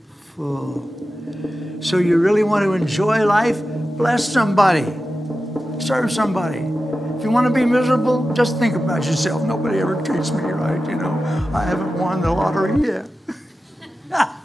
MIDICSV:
0, 0, Header, 1, 4, 480
1, 0, Start_track
1, 0, Tempo, 342857
1, 581, Time_signature, 4, 2, 24, 8
1, 17951, End_track
2, 0, Start_track
2, 0, Title_t, "Synth drone"
2, 0, Program_c, 0, 95
2, 579, Note_on_c, 0, 51, 77
2, 579, Note_on_c, 0, 58, 72
2, 579, Note_on_c, 0, 63, 76
2, 580, Note_on_c, 0, 75, 88
2, 8228, Note_off_c, 0, 75, 0
2, 8257, Note_on_c, 0, 73, 86
2, 15907, Note_off_c, 0, 73, 0
2, 15943, Note_on_c, 0, 73, 93
2, 17951, Note_off_c, 0, 51, 0
2, 17951, Note_off_c, 0, 58, 0
2, 17951, Note_off_c, 0, 63, 0
2, 17951, Note_off_c, 0, 73, 0
2, 17951, End_track
3, 0, Start_track
3, 0, Title_t, "Reverse cymbal"
3, 0, Program_c, 1, 119
3, 14980, Note_on_c, 1, 60, 56
3, 15940, Note_off_c, 1, 60, 0
3, 17951, End_track
4, 0, Start_track
4, 0, Title_t, "Drums"
4, 580, Note_on_c, 9, 42, 88
4, 701, Note_on_c, 9, 38, 49
4, 720, Note_off_c, 9, 42, 0
4, 820, Note_on_c, 9, 42, 66
4, 821, Note_off_c, 9, 42, 0
4, 821, Note_on_c, 9, 42, 64
4, 841, Note_off_c, 9, 38, 0
4, 940, Note_on_c, 9, 38, 44
4, 961, Note_off_c, 9, 42, 0
4, 1060, Note_off_c, 9, 38, 0
4, 1060, Note_on_c, 9, 38, 112
4, 1060, Note_on_c, 9, 42, 86
4, 1179, Note_off_c, 9, 38, 0
4, 1179, Note_on_c, 9, 38, 55
4, 1200, Note_off_c, 9, 42, 0
4, 1299, Note_on_c, 9, 42, 61
4, 1300, Note_off_c, 9, 42, 0
4, 1300, Note_on_c, 9, 42, 65
4, 1319, Note_off_c, 9, 38, 0
4, 1419, Note_on_c, 9, 38, 39
4, 1440, Note_off_c, 9, 42, 0
4, 1538, Note_on_c, 9, 42, 81
4, 1540, Note_off_c, 9, 42, 0
4, 1540, Note_on_c, 9, 42, 91
4, 1559, Note_off_c, 9, 38, 0
4, 1680, Note_off_c, 9, 42, 0
4, 1778, Note_on_c, 9, 38, 43
4, 1778, Note_on_c, 9, 42, 60
4, 1780, Note_off_c, 9, 42, 0
4, 1780, Note_on_c, 9, 42, 61
4, 1918, Note_off_c, 9, 38, 0
4, 1920, Note_off_c, 9, 42, 0
4, 2018, Note_on_c, 9, 38, 113
4, 2018, Note_on_c, 9, 42, 86
4, 2020, Note_off_c, 9, 42, 0
4, 2020, Note_on_c, 9, 42, 87
4, 2138, Note_off_c, 9, 38, 0
4, 2138, Note_on_c, 9, 38, 44
4, 2160, Note_off_c, 9, 42, 0
4, 2258, Note_off_c, 9, 38, 0
4, 2258, Note_on_c, 9, 38, 45
4, 2258, Note_on_c, 9, 42, 64
4, 2259, Note_off_c, 9, 42, 0
4, 2259, Note_on_c, 9, 42, 66
4, 2379, Note_off_c, 9, 42, 0
4, 2379, Note_on_c, 9, 42, 41
4, 2398, Note_off_c, 9, 38, 0
4, 2497, Note_off_c, 9, 42, 0
4, 2497, Note_on_c, 9, 42, 83
4, 2499, Note_off_c, 9, 42, 0
4, 2499, Note_on_c, 9, 42, 92
4, 2619, Note_off_c, 9, 42, 0
4, 2619, Note_on_c, 9, 42, 43
4, 2738, Note_off_c, 9, 42, 0
4, 2738, Note_on_c, 9, 42, 61
4, 2740, Note_off_c, 9, 42, 0
4, 2740, Note_on_c, 9, 42, 68
4, 2858, Note_on_c, 9, 38, 49
4, 2880, Note_off_c, 9, 42, 0
4, 2977, Note_off_c, 9, 38, 0
4, 2977, Note_on_c, 9, 38, 110
4, 2977, Note_on_c, 9, 42, 88
4, 2980, Note_off_c, 9, 42, 0
4, 2980, Note_on_c, 9, 42, 92
4, 3097, Note_off_c, 9, 38, 0
4, 3097, Note_on_c, 9, 38, 44
4, 3120, Note_off_c, 9, 42, 0
4, 3217, Note_on_c, 9, 42, 64
4, 3220, Note_off_c, 9, 42, 0
4, 3220, Note_on_c, 9, 42, 64
4, 3237, Note_off_c, 9, 38, 0
4, 3360, Note_off_c, 9, 42, 0
4, 3457, Note_on_c, 9, 42, 84
4, 3460, Note_off_c, 9, 42, 0
4, 3460, Note_on_c, 9, 42, 87
4, 3577, Note_on_c, 9, 38, 50
4, 3600, Note_off_c, 9, 42, 0
4, 3698, Note_on_c, 9, 42, 63
4, 3700, Note_off_c, 9, 42, 0
4, 3700, Note_on_c, 9, 42, 61
4, 3717, Note_off_c, 9, 38, 0
4, 3840, Note_off_c, 9, 42, 0
4, 3938, Note_on_c, 9, 38, 107
4, 3938, Note_on_c, 9, 42, 89
4, 3940, Note_off_c, 9, 42, 0
4, 3940, Note_on_c, 9, 42, 85
4, 4078, Note_off_c, 9, 38, 0
4, 4080, Note_off_c, 9, 42, 0
4, 4177, Note_on_c, 9, 42, 64
4, 4181, Note_off_c, 9, 42, 0
4, 4181, Note_on_c, 9, 42, 62
4, 4299, Note_off_c, 9, 42, 0
4, 4299, Note_on_c, 9, 42, 40
4, 4418, Note_off_c, 9, 42, 0
4, 4418, Note_on_c, 9, 42, 85
4, 4421, Note_off_c, 9, 42, 0
4, 4421, Note_on_c, 9, 42, 81
4, 4539, Note_on_c, 9, 38, 53
4, 4561, Note_off_c, 9, 42, 0
4, 4659, Note_on_c, 9, 42, 68
4, 4660, Note_off_c, 9, 42, 0
4, 4660, Note_on_c, 9, 42, 61
4, 4679, Note_off_c, 9, 38, 0
4, 4778, Note_on_c, 9, 38, 41
4, 4800, Note_off_c, 9, 42, 0
4, 4898, Note_off_c, 9, 38, 0
4, 4898, Note_on_c, 9, 38, 115
4, 4898, Note_on_c, 9, 42, 85
4, 4901, Note_off_c, 9, 42, 0
4, 4901, Note_on_c, 9, 42, 82
4, 5018, Note_off_c, 9, 38, 0
4, 5018, Note_on_c, 9, 38, 57
4, 5041, Note_off_c, 9, 42, 0
4, 5139, Note_on_c, 9, 42, 66
4, 5141, Note_off_c, 9, 42, 0
4, 5141, Note_on_c, 9, 42, 63
4, 5158, Note_off_c, 9, 38, 0
4, 5258, Note_on_c, 9, 38, 42
4, 5281, Note_off_c, 9, 42, 0
4, 5377, Note_on_c, 9, 42, 81
4, 5381, Note_off_c, 9, 42, 0
4, 5381, Note_on_c, 9, 42, 89
4, 5398, Note_off_c, 9, 38, 0
4, 5521, Note_off_c, 9, 42, 0
4, 5618, Note_on_c, 9, 38, 45
4, 5618, Note_on_c, 9, 42, 64
4, 5620, Note_off_c, 9, 42, 0
4, 5620, Note_on_c, 9, 42, 59
4, 5758, Note_off_c, 9, 38, 0
4, 5760, Note_off_c, 9, 42, 0
4, 5859, Note_on_c, 9, 38, 114
4, 5859, Note_on_c, 9, 42, 82
4, 5862, Note_off_c, 9, 42, 0
4, 5862, Note_on_c, 9, 42, 90
4, 5979, Note_off_c, 9, 38, 0
4, 5979, Note_on_c, 9, 38, 44
4, 6002, Note_off_c, 9, 42, 0
4, 6099, Note_off_c, 9, 38, 0
4, 6099, Note_on_c, 9, 38, 44
4, 6099, Note_on_c, 9, 42, 64
4, 6102, Note_off_c, 9, 42, 0
4, 6102, Note_on_c, 9, 42, 58
4, 6220, Note_off_c, 9, 42, 0
4, 6220, Note_on_c, 9, 42, 42
4, 6239, Note_off_c, 9, 38, 0
4, 6340, Note_off_c, 9, 42, 0
4, 6340, Note_on_c, 9, 42, 86
4, 6342, Note_off_c, 9, 42, 0
4, 6342, Note_on_c, 9, 42, 85
4, 6460, Note_off_c, 9, 42, 0
4, 6460, Note_on_c, 9, 42, 44
4, 6580, Note_off_c, 9, 42, 0
4, 6580, Note_on_c, 9, 42, 65
4, 6582, Note_off_c, 9, 42, 0
4, 6582, Note_on_c, 9, 42, 61
4, 6702, Note_on_c, 9, 38, 50
4, 6722, Note_off_c, 9, 42, 0
4, 6821, Note_off_c, 9, 38, 0
4, 6821, Note_on_c, 9, 38, 117
4, 6821, Note_on_c, 9, 42, 89
4, 6940, Note_off_c, 9, 38, 0
4, 6940, Note_on_c, 9, 38, 43
4, 6961, Note_off_c, 9, 42, 0
4, 7060, Note_on_c, 9, 42, 64
4, 7061, Note_off_c, 9, 42, 0
4, 7061, Note_on_c, 9, 42, 61
4, 7080, Note_off_c, 9, 38, 0
4, 7201, Note_off_c, 9, 42, 0
4, 7300, Note_on_c, 9, 42, 81
4, 7420, Note_on_c, 9, 38, 51
4, 7440, Note_off_c, 9, 42, 0
4, 7539, Note_on_c, 9, 42, 59
4, 7540, Note_off_c, 9, 42, 0
4, 7540, Note_on_c, 9, 42, 67
4, 7560, Note_off_c, 9, 38, 0
4, 7680, Note_off_c, 9, 42, 0
4, 7780, Note_on_c, 9, 38, 108
4, 7780, Note_on_c, 9, 42, 87
4, 7781, Note_off_c, 9, 42, 0
4, 7781, Note_on_c, 9, 42, 80
4, 7920, Note_off_c, 9, 38, 0
4, 7921, Note_off_c, 9, 42, 0
4, 8020, Note_on_c, 9, 42, 57
4, 8021, Note_off_c, 9, 42, 0
4, 8021, Note_on_c, 9, 42, 65
4, 8140, Note_off_c, 9, 42, 0
4, 8140, Note_on_c, 9, 42, 42
4, 8259, Note_off_c, 9, 42, 0
4, 8259, Note_on_c, 9, 42, 84
4, 8261, Note_off_c, 9, 42, 0
4, 8261, Note_on_c, 9, 42, 85
4, 8380, Note_on_c, 9, 38, 48
4, 8401, Note_off_c, 9, 42, 0
4, 8499, Note_on_c, 9, 42, 66
4, 8500, Note_off_c, 9, 42, 0
4, 8500, Note_on_c, 9, 42, 64
4, 8520, Note_off_c, 9, 38, 0
4, 8619, Note_on_c, 9, 38, 41
4, 8640, Note_off_c, 9, 42, 0
4, 8738, Note_off_c, 9, 38, 0
4, 8738, Note_on_c, 9, 38, 114
4, 8738, Note_on_c, 9, 42, 88
4, 8741, Note_off_c, 9, 42, 0
4, 8741, Note_on_c, 9, 42, 84
4, 8859, Note_off_c, 9, 38, 0
4, 8859, Note_on_c, 9, 38, 53
4, 8881, Note_off_c, 9, 42, 0
4, 8980, Note_on_c, 9, 42, 61
4, 8999, Note_off_c, 9, 38, 0
4, 9100, Note_on_c, 9, 38, 41
4, 9120, Note_off_c, 9, 42, 0
4, 9220, Note_on_c, 9, 42, 85
4, 9221, Note_off_c, 9, 42, 0
4, 9221, Note_on_c, 9, 42, 84
4, 9240, Note_off_c, 9, 38, 0
4, 9361, Note_off_c, 9, 42, 0
4, 9460, Note_on_c, 9, 38, 45
4, 9460, Note_on_c, 9, 42, 66
4, 9461, Note_off_c, 9, 42, 0
4, 9461, Note_on_c, 9, 42, 56
4, 9600, Note_off_c, 9, 38, 0
4, 9601, Note_off_c, 9, 42, 0
4, 9700, Note_on_c, 9, 38, 113
4, 9700, Note_on_c, 9, 42, 85
4, 9820, Note_off_c, 9, 38, 0
4, 9820, Note_on_c, 9, 38, 45
4, 9840, Note_off_c, 9, 42, 0
4, 9940, Note_off_c, 9, 38, 0
4, 9940, Note_on_c, 9, 38, 45
4, 9940, Note_on_c, 9, 42, 64
4, 9941, Note_off_c, 9, 42, 0
4, 9941, Note_on_c, 9, 42, 59
4, 10060, Note_off_c, 9, 42, 0
4, 10060, Note_on_c, 9, 42, 42
4, 10080, Note_off_c, 9, 38, 0
4, 10180, Note_off_c, 9, 42, 0
4, 10180, Note_on_c, 9, 42, 87
4, 10181, Note_off_c, 9, 42, 0
4, 10181, Note_on_c, 9, 42, 85
4, 10301, Note_off_c, 9, 42, 0
4, 10301, Note_on_c, 9, 42, 43
4, 10419, Note_off_c, 9, 42, 0
4, 10419, Note_on_c, 9, 42, 65
4, 10420, Note_off_c, 9, 42, 0
4, 10420, Note_on_c, 9, 42, 68
4, 10540, Note_on_c, 9, 38, 49
4, 10560, Note_off_c, 9, 42, 0
4, 10659, Note_off_c, 9, 38, 0
4, 10659, Note_on_c, 9, 38, 117
4, 10659, Note_on_c, 9, 42, 88
4, 10779, Note_off_c, 9, 38, 0
4, 10779, Note_on_c, 9, 38, 44
4, 10799, Note_off_c, 9, 42, 0
4, 10899, Note_on_c, 9, 42, 64
4, 10919, Note_off_c, 9, 38, 0
4, 11039, Note_off_c, 9, 42, 0
4, 11138, Note_on_c, 9, 42, 88
4, 11139, Note_off_c, 9, 42, 0
4, 11139, Note_on_c, 9, 42, 81
4, 11260, Note_on_c, 9, 38, 52
4, 11279, Note_off_c, 9, 42, 0
4, 11379, Note_on_c, 9, 42, 66
4, 11380, Note_off_c, 9, 42, 0
4, 11380, Note_on_c, 9, 42, 61
4, 11400, Note_off_c, 9, 38, 0
4, 11520, Note_off_c, 9, 42, 0
4, 11619, Note_on_c, 9, 38, 113
4, 11619, Note_on_c, 9, 42, 86
4, 11759, Note_off_c, 9, 38, 0
4, 11759, Note_off_c, 9, 42, 0
4, 11860, Note_on_c, 9, 42, 67
4, 11980, Note_off_c, 9, 42, 0
4, 11980, Note_on_c, 9, 42, 42
4, 12099, Note_off_c, 9, 42, 0
4, 12099, Note_on_c, 9, 42, 80
4, 12100, Note_off_c, 9, 42, 0
4, 12100, Note_on_c, 9, 42, 94
4, 12220, Note_on_c, 9, 38, 52
4, 12240, Note_off_c, 9, 42, 0
4, 12340, Note_on_c, 9, 42, 67
4, 12360, Note_off_c, 9, 38, 0
4, 12460, Note_on_c, 9, 38, 41
4, 12480, Note_off_c, 9, 42, 0
4, 12580, Note_off_c, 9, 38, 0
4, 12580, Note_on_c, 9, 38, 121
4, 12580, Note_on_c, 9, 42, 87
4, 12700, Note_off_c, 9, 38, 0
4, 12700, Note_on_c, 9, 38, 54
4, 12720, Note_off_c, 9, 42, 0
4, 12819, Note_on_c, 9, 42, 65
4, 12820, Note_off_c, 9, 42, 0
4, 12820, Note_on_c, 9, 42, 62
4, 12840, Note_off_c, 9, 38, 0
4, 12940, Note_on_c, 9, 38, 41
4, 12960, Note_off_c, 9, 42, 0
4, 13059, Note_on_c, 9, 42, 92
4, 13060, Note_off_c, 9, 42, 0
4, 13060, Note_on_c, 9, 42, 85
4, 13080, Note_off_c, 9, 38, 0
4, 13200, Note_off_c, 9, 42, 0
4, 13300, Note_on_c, 9, 38, 45
4, 13300, Note_on_c, 9, 42, 66
4, 13440, Note_off_c, 9, 38, 0
4, 13440, Note_off_c, 9, 42, 0
4, 13539, Note_on_c, 9, 38, 117
4, 13539, Note_on_c, 9, 42, 84
4, 13540, Note_off_c, 9, 42, 0
4, 13540, Note_on_c, 9, 42, 89
4, 13659, Note_off_c, 9, 38, 0
4, 13659, Note_on_c, 9, 38, 43
4, 13680, Note_off_c, 9, 42, 0
4, 13779, Note_off_c, 9, 38, 0
4, 13779, Note_on_c, 9, 38, 104
4, 13779, Note_on_c, 9, 42, 76
4, 13780, Note_off_c, 9, 42, 0
4, 13780, Note_on_c, 9, 42, 64
4, 13919, Note_off_c, 9, 38, 0
4, 13920, Note_off_c, 9, 42, 0
4, 14019, Note_on_c, 9, 42, 56
4, 14020, Note_off_c, 9, 42, 0
4, 14020, Note_on_c, 9, 42, 94
4, 14139, Note_off_c, 9, 42, 0
4, 14139, Note_on_c, 9, 38, 99
4, 14139, Note_on_c, 9, 42, 76
4, 14259, Note_off_c, 9, 38, 0
4, 14259, Note_off_c, 9, 42, 0
4, 14259, Note_on_c, 9, 38, 103
4, 14259, Note_on_c, 9, 42, 79
4, 14261, Note_off_c, 9, 42, 0
4, 14261, Note_on_c, 9, 42, 69
4, 14381, Note_off_c, 9, 38, 0
4, 14381, Note_on_c, 9, 38, 41
4, 14401, Note_off_c, 9, 42, 0
4, 14500, Note_off_c, 9, 38, 0
4, 14500, Note_on_c, 9, 38, 42
4, 14500, Note_on_c, 9, 42, 62
4, 14501, Note_off_c, 9, 42, 0
4, 14501, Note_on_c, 9, 42, 95
4, 14620, Note_off_c, 9, 38, 0
4, 14620, Note_off_c, 9, 42, 0
4, 14620, Note_on_c, 9, 38, 103
4, 14620, Note_on_c, 9, 42, 75
4, 14740, Note_off_c, 9, 38, 0
4, 14740, Note_off_c, 9, 42, 0
4, 14740, Note_on_c, 9, 38, 39
4, 14740, Note_on_c, 9, 42, 67
4, 14860, Note_off_c, 9, 38, 0
4, 14860, Note_off_c, 9, 42, 0
4, 14860, Note_on_c, 9, 38, 41
4, 14860, Note_on_c, 9, 42, 60
4, 14980, Note_off_c, 9, 38, 0
4, 14980, Note_off_c, 9, 42, 0
4, 14980, Note_on_c, 9, 38, 92
4, 14980, Note_on_c, 9, 42, 71
4, 15100, Note_off_c, 9, 38, 0
4, 15100, Note_on_c, 9, 38, 41
4, 15120, Note_off_c, 9, 42, 0
4, 15220, Note_off_c, 9, 38, 0
4, 15220, Note_on_c, 9, 38, 41
4, 15220, Note_on_c, 9, 42, 68
4, 15360, Note_off_c, 9, 38, 0
4, 15360, Note_off_c, 9, 42, 0
4, 15460, Note_on_c, 9, 38, 109
4, 15460, Note_on_c, 9, 42, 92
4, 15600, Note_off_c, 9, 38, 0
4, 15600, Note_off_c, 9, 42, 0
4, 15700, Note_on_c, 9, 42, 69
4, 15821, Note_off_c, 9, 42, 0
4, 15821, Note_on_c, 9, 42, 44
4, 15940, Note_on_c, 9, 36, 107
4, 15941, Note_off_c, 9, 42, 0
4, 15941, Note_on_c, 9, 42, 93
4, 16061, Note_on_c, 9, 38, 52
4, 16080, Note_off_c, 9, 36, 0
4, 16081, Note_off_c, 9, 42, 0
4, 16179, Note_on_c, 9, 42, 66
4, 16180, Note_off_c, 9, 42, 0
4, 16180, Note_on_c, 9, 36, 60
4, 16180, Note_on_c, 9, 42, 70
4, 16201, Note_off_c, 9, 38, 0
4, 16300, Note_on_c, 9, 38, 42
4, 16320, Note_off_c, 9, 36, 0
4, 16320, Note_off_c, 9, 42, 0
4, 16419, Note_off_c, 9, 38, 0
4, 16419, Note_on_c, 9, 38, 115
4, 16419, Note_on_c, 9, 42, 87
4, 16420, Note_off_c, 9, 42, 0
4, 16420, Note_on_c, 9, 42, 91
4, 16539, Note_off_c, 9, 38, 0
4, 16539, Note_on_c, 9, 38, 53
4, 16560, Note_off_c, 9, 42, 0
4, 16659, Note_on_c, 9, 42, 62
4, 16661, Note_off_c, 9, 42, 0
4, 16661, Note_on_c, 9, 42, 65
4, 16679, Note_off_c, 9, 38, 0
4, 16779, Note_on_c, 9, 38, 43
4, 16801, Note_off_c, 9, 42, 0
4, 16899, Note_on_c, 9, 42, 79
4, 16901, Note_off_c, 9, 42, 0
4, 16901, Note_on_c, 9, 42, 92
4, 16919, Note_off_c, 9, 38, 0
4, 17041, Note_off_c, 9, 42, 0
4, 17140, Note_on_c, 9, 36, 93
4, 17140, Note_on_c, 9, 38, 43
4, 17140, Note_on_c, 9, 42, 67
4, 17280, Note_off_c, 9, 36, 0
4, 17280, Note_off_c, 9, 38, 0
4, 17280, Note_off_c, 9, 42, 0
4, 17380, Note_on_c, 9, 38, 111
4, 17380, Note_on_c, 9, 42, 87
4, 17381, Note_off_c, 9, 42, 0
4, 17381, Note_on_c, 9, 42, 93
4, 17500, Note_off_c, 9, 38, 0
4, 17500, Note_on_c, 9, 38, 48
4, 17521, Note_off_c, 9, 42, 0
4, 17620, Note_off_c, 9, 38, 0
4, 17620, Note_on_c, 9, 38, 47
4, 17620, Note_on_c, 9, 42, 68
4, 17621, Note_off_c, 9, 42, 0
4, 17621, Note_on_c, 9, 42, 61
4, 17740, Note_off_c, 9, 42, 0
4, 17740, Note_on_c, 9, 42, 43
4, 17760, Note_off_c, 9, 38, 0
4, 17860, Note_off_c, 9, 42, 0
4, 17860, Note_on_c, 9, 36, 121
4, 17860, Note_on_c, 9, 42, 84
4, 17861, Note_off_c, 9, 42, 0
4, 17861, Note_on_c, 9, 42, 94
4, 17951, Note_off_c, 9, 36, 0
4, 17951, Note_off_c, 9, 42, 0
4, 17951, End_track
0, 0, End_of_file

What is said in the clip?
full. So, you really want to enjoy life? Bless somebody, serve somebody. If you want to be miserable, just think about yourself. Nobody ever treats me right, you know. I haven't won the lottery yet.